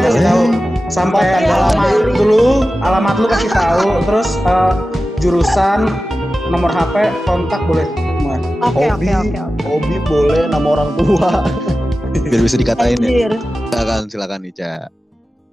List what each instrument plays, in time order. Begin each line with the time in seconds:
Already playing: ambient pad E3 B3 F#4 G#4
0.06 clean electric guitar G#4, closed hi-hat
0.18 analog synth bass E2
0.29 analog synth bass E2, snare, closed hi-hat
0.53 analog synth bass E2, clean electric guitar F#4, closed hi-hat
0.64 analog synth bass E2
0.76 kick, closed hi-hat
0.87 analog synth bass E2
0.99 analog synth bass E2, closed hi-hat
1.22 analog synth bass B1, snare, clap, closed hi-hat
1.45 analog synth bass A1, ambient pad A3 C4 E4, kick, open hi-hat
1.69 kick, closed hi-hat
1.80 analog synth bass A1
1.92 closed hi-hat
2.04 analog synth bass A1
2.15 analog synth bass A1, clean electric guitar A4, snare, closed hi-hat
2.38 analog synth bass A1, clean electric guitar C5, closed hi-hat
2.50 analog synth bass A1
2.62 clean electric guitar E5, kick, closed hi-hat
2.73 analog synth bass A1
2.85 analog synth bass A1, clean electric guitar D5, closed hi-hat
3.08 analog synth bass A1, clean electric guitar C5, snare, clap, closed hi-hat
3.32 analog synth bass G1, clean electric guitar A#4, open hi-hat
3.55 analog synth bass G1, ambient pad A#3 D4 G4, clean electric guitar A4, kick, closed hi-hat
3.66 analog synth bass G1
3.78 clean electric guitar G4, closed hi-hat
3.90 analog synth bass G1
4.01 analog synth bass G1, snare, closed hi-hat
4.25 analog synth bass G1, clean electric guitar A#4, closed hi-hat
4.36 analog synth bass G1
4.48 kick, closed hi-hat
4.60 analog synth bass G1
4.71 analog synth bass G1, kick, closed hi-hat
4.94 analog synth bass F1, snare, clap, closed hi-hat
5.18 analog synth bass G1, kick, open hi-hat
5.41 analog synth bass C2, ambient pad C3 C4 E4, kick, closed hi-hat
5.53 analog synth bass C2
5.64 closed hi-hat
5.76 analog synth bass C2
5.87 analog synth bass C2, clean electric guitar G4, snare, closed hi-hat
6.11 analog synth bass C2, clean electric guitar A#4, closed hi-hat
6.22 analog synth bass C2
6.34 clean electric guitar C5, kick, closed hi-hat
6.46 analog synth bass C2
6.57 analog synth bass C2, closed hi-hat
6.69 clean electric guitar A#4
6.80 analog synth bass A#1, snare, clap, closed hi-hat
7.04 analog synth bass C2, clean electric guitar B4, open hi-hat
7.27 analog synth bass E2, ambient pad E3 B3 F#4 G#4, clean electric guitar A#4, kick, closed hi-hat
7.38 analog synth bass E2
7.50 clean electric guitar G#4, closed hi-hat
7.62 analog synth bass E2
7.73 analog synth bass E2, snare, closed hi-hat
7.97 analog synth bass E2, clean electric guitar F#4, closed hi-hat
8.08 analog synth bass E2
8.20 kick, closed hi-hat
8.32 analog synth bass E2
8.43 analog synth bass E2, closed hi-hat
8.66 analog synth bass B1, snare, clap, closed hi-hat
8.90 analog synth bass A1, ambient pad A3 C4 E4, kick, open hi-hat
9.13 kick, closed hi-hat
9.25 analog synth bass A1
9.36 closed hi-hat
9.48 analog synth bass A1
9.59 analog synth bass A1, clean electric guitar A4, snare, closed hi-hat
9.83 analog synth bass A1, clean electric guitar C5, closed hi-hat
9.94 analog synth bass A1
10.06 clean electric guitar D5, kick, closed hi-hat
10.18 analog synth bass A1
10.29 analog synth bass A1, clean electric guitar E5, closed hi-hat
10.52 analog synth bass A1, clean electric guitar D5, snare, clap, closed hi-hat
10.76 analog synth bass G1, open hi-hat
10.99 analog synth bass C2, ambient pad C3 C4 G4, clean electric guitar C5, kick, closed hi-hat
11.11 analog synth bass C2
11.22 clean electric guitar C5, closed hi-hat
11.34 analog synth bass C2
11.45 analog synth bass C2, snare, closed hi-hat
11.69 analog synth bass C2, closed hi-hat
11.81 analog synth bass C2
11.92 kick, closed hi-hat
12.04 analog synth bass C2
12.15 analog synth bass C2, kick, closed hi-hat
12.38 analog synth bass A#1, snare, clap, closed hi-hat
12.62 analog synth bass C2, kick, open hi-hat
12.85 analog synth bass C2, ambient pad C3 C4 E4 G4, kick, closed hi-hat
13.08 analog synth bass C2, closed hi-hat
13.20 closed hi-hat
13.32 clean electric guitar A4, snare
13.43 analog synth bass C2
13.55 analog synth bass C2, clean electric guitar G4, closed hi-hat
13.66 closed hi-hat
13.78 clean electric guitar G4, kick, closed hi-hat
13.90 analog synth bass C2